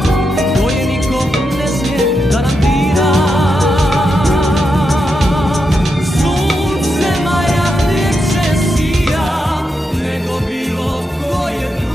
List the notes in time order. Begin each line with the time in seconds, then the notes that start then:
Already playing: C#3 A#3
0.03 F#1 F#3 A#3 C#4 D#4 F#4 A#4, kick, open hi-hat, cabasa
0.37 F#2 D#5, cabasa
0.55 kick, open hi-hat, high conga, cabasa
0.69 open hi-hat, cabasa
1.01 kick, cabasa
1.20 F#1, open hi-hat, cabasa
1.34 C#5, cross-stick, open hi-hat, high conga, low conga, cabasa
1.52 open hi-hat
1.64 F#3 A#3 C#4 D#4 A#4, cabasa
1.84 open hi-hat, cabasa
1.98 A#4, open hi-hat, cabasa
2.17 A#1
2.30 C#2, high conga, cabasa
2.49 open hi-hat, cabasa
2.61 F#3 A#3 C#4 D#4 G#4 A#4, kick, open hi-hat, cabasa
2.95 F#2 F#4, cabasa
3.13 open hi-hat, high conga, cabasa
3.27 open hi-hat, cabasa
3.60 A#4, cabasa
3.78 F#1, kick, open hi-hat, cabasa
3.92 G#4, cross-stick, open hi-hat, high conga, cabasa
4.11 open hi-hat
4.24 C#2 F#3 A#3 C#4 D#4 F#4 A#4, kick, cabasa
4.43 open hi-hat, cabasa
4.57 open hi-hat, cabasa
4.88 C#2 G#3 A#3 F4, high conga, cabasa
5.07 open hi-hat, low conga, cabasa
5.20 C#2 F3 A#3 C#4 D#4 G#4, kick, open hi-hat, cabasa
5.53 G#1, cabasa
5.72 kick, open hi-hat, high conga, cabasa
5.85 open hi-hat, cabasa
6.18 C#4, kick, cabasa
6.36 C#2, open hi-hat, cabasa
6.49 cross-stick, open hi-hat, high conga, low conga, cabasa
6.69 open hi-hat
6.81 F3 A#3 C#4 D#4 G#4, cabasa
7.01 F4, open hi-hat, cabasa
7.15 open hi-hat, cabasa
7.33 F2
7.46 G#1 F4, high conga, cabasa
7.65 open hi-hat, cabasa
7.77 F3 A#3 C#4 D#4 G#4, kick, open hi-hat, cabasa
7.97 open hi-hat
8.11 G#1, cabasa
8.30 open hi-hat, high conga, cabasa
8.43 open hi-hat, cabasa
8.62 open hi-hat
8.76 kick, cabasa
8.94 C#2, kick, open hi-hat, cabasa
9.07 cross-stick, open hi-hat, high conga, cabasa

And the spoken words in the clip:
koje niko ne smije da nam dira.